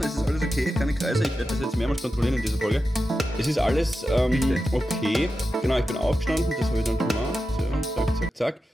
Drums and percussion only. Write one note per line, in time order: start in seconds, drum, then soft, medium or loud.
0.03 closed hi-hat medium
0.03 tambourine medium
0.18 tambourine soft
0.27 kick loud
0.27 tambourine medium
0.42 tambourine soft
0.42 low conga medium
0.42 claves medium
0.51 closed hi-hat medium
0.51 tambourine loud
0.66 tambourine soft
0.66 low conga medium
0.66 claves medium
0.76 kick loud
0.76 tambourine medium
0.90 tambourine soft
1.00 closed hi-hat medium
1.00 tambourine medium
1.00 low conga medium
1.15 tambourine soft
1.25 kick loud
1.25 snare loud
1.25 closed hi-hat soft
1.25 tambourine medium
1.39 tambourine soft
1.49 closed hi-hat medium
1.49 tambourine loud
1.63 tambourine soft
1.74 kick loud
1.74 tambourine medium
1.98 closed hi-hat medium
1.98 tambourine medium
2.13 tambourine soft
2.22 kick loud
2.22 tambourine medium
2.37 tambourine soft
2.37 claves medium
2.46 closed hi-hat medium
2.46 tambourine loud
2.61 tambourine soft
2.61 claves medium
2.71 kick loud
2.71 tambourine medium
2.85 tambourine soft
2.96 closed hi-hat medium
2.96 tambourine medium
3.09 tambourine soft
3.09 low conga medium
3.20 kick loud
3.20 snare loud
3.20 closed hi-hat soft
3.20 tambourine medium
3.35 tambourine soft
3.44 closed hi-hat loud
3.44 tambourine medium
3.58 tambourine soft
3.69 kick loud
3.69 tambourine medium
3.93 closed hi-hat medium
3.93 tambourine medium
4.07 tambourine soft
4.17 kick loud
4.17 tambourine medium
4.32 tambourine soft
4.32 low conga medium
4.32 claves medium
4.42 closed hi-hat medium
4.42 tambourine loud
4.56 tambourine soft
4.56 low conga medium
4.56 claves medium
4.66 kick loud
4.66 tambourine medium
4.80 tambourine soft
4.91 closed hi-hat medium
4.91 tambourine medium
4.91 low conga medium
5.05 tambourine soft
5.15 kick loud
5.15 snare loud
5.15 closed hi-hat soft
5.15 tambourine medium
5.30 tambourine soft
5.39 closed hi-hat medium
5.39 tambourine loud
5.54 tambourine soft
5.64 kick loud
5.64 tambourine medium
5.88 closed hi-hat medium
5.88 tambourine medium
6.02 tambourine soft
6.13 kick loud
6.13 tambourine soft
6.27 tambourine soft
6.27 claves medium
6.37 closed hi-hat medium
6.37 tambourine loud
6.51 tambourine soft
6.51 claves medium
6.61 kick loud
6.61 tambourine medium
6.75 tambourine soft
6.85 closed hi-hat medium
6.85 tambourine medium
7.00 tambourine soft
7.00 low conga medium
7.10 kick loud
7.10 snare loud
7.10 closed hi-hat soft
7.10 tambourine soft
7.25 tambourine soft
7.34 closed hi-hat medium
7.34 tambourine medium
7.49 tambourine soft
7.59 kick loud
7.59 tambourine soft
7.83 closed hi-hat medium
7.83 tambourine medium
7.98 tambourine soft
8.08 kick loud
8.08 tambourine soft
8.22 tambourine soft
8.22 low conga medium
8.22 claves medium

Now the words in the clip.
Es ist alles okay, keine Kreise. Ich werde das jetzt mehrmals kontrollieren in dieser Folge. Es ist alles ähm, okay. Genau, ich bin aufgestanden, das habe ich dann gemacht. Ja, zack, zack, zack.